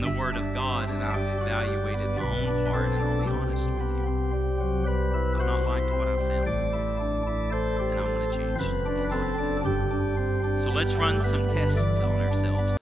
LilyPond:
<<
  \new Staff \with { instrumentName = "Pipe organ" } { \time 3/4 \key g \major \tempo 4 = 56 << { e''4 d''4 b'8 a'8 | g'4. b'8 c''4 | d''4 c''4 b'8 a'8 | g'4. b'8 d''4 | } \\ { g,16 d'16 c'16 d'16 g'16 fis'16 g'16 b16 b,16 d'16 c'16 d'16 | c16 c'16 b16 c'16 g16 fis16 g16 e'16 fis'16 e'16 c'16 g16 | a,16 e'16 d'16 e'16 a'16 g'16 a'16 c'16 fis,16 d'16 c'16 d'16 | g,16 d'16 c'16 d'16 b16 a16 b16 d16 e16 b16 d'16 b16 | } >> }
  \new Staff \with { instrumentName = "Pipe organ" } { \clef bass \time 3/4 \key g \major g,,2 b,,4 | c,2. | a,,2 fis,,4 | g,,2. | }
>>